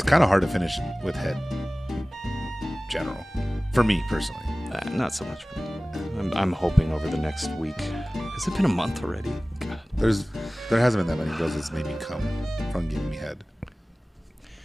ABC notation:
X:1
M:3/4
L:1/16
Q:"Swing" 1/4=163
K:Gm
V:1 name="Violin"
z4 f6 e2- | e2 d6 z2 b2- | b4 a4 g4- | g2 z2 b6 a2- |
a2 g6 e2 ^c2 | d2 F2 B2 d2 c2 e2 | d2 e2 ^f2 g2 f2 e2 | (3d2 f2 a2 d'2 c'2 b2 g2 |
z12 | z12 | z12 | z12 |]
V:2 name="Violin"
z12 | z12 | z12 | z12 |
z12 | z12 | z12 | z12 |
z12 | z6 ^c2 d2 =B2 | B2 z4 c6 | d2 e2 d2 z2 c4 |]
V:3 name="Steel-string acoustic guitar"
[D,F,B,DG]2 z2 [D,F,B,DG] z3 [D,F,B,DG] z3 | [C,G,B,EG]2 z2 [C,G,B,EG] z3 [C,G,B,EG] z3 | [C,G,B,EG]2 z2 [C,G,B,EG] z3 [C,G,B,EG] z3 | [D,F,B,DG]2 z2 [D,F,B,DG] z3 [D,F,B,DG] z3 |
[D,F,B,DG]2 z2 [D,F,B,DG] z3 [D,F,B,DG] z3 | [E,G,B,DG]2 z2 [E,G,B,DG] z3 [E,G,B,DG] z3 | [D,A,C^FA]2 z2 [D,A,CFA] z3 [D,A,CFA] z3 | [D,F,B,DG]2 z2 [D,F,B,DG] z3 [D,F,B,DG] z3 |
[D,F,B,DG]2 z2 [D,F,B,DG] z3 [D,F,B,DG] z3 | [D,F,B,DG]2 z2 [D,F,B,DG] z3 [D,F,B,DG] z3 | [D,F,B,DG]2 z2 [D,F,B,DG] z3 [D,F,B,DG] z3 | [D,F,B,DG]2 z2 [D,F,B,DG] z3 [D,F,B,DG] z3 |]
V:4 name="Upright bass" clef=bass
D,,4 A,,,4 B,,,4 | C,,12 | G,,,12 | G,,,12 |
D,,12 | E,,12 | D,,12 | G,,,12 |
D,,12 | G,,,12 | D,,12 | G,,,12 |]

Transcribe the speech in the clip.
It's kind of hard to finish in, with head. General, for me personally. Uh, not so much for me. I'm, I'm hoping over the next week. Has it been a month already? God. There's there hasn't been that many girls that's made me come from giving me head.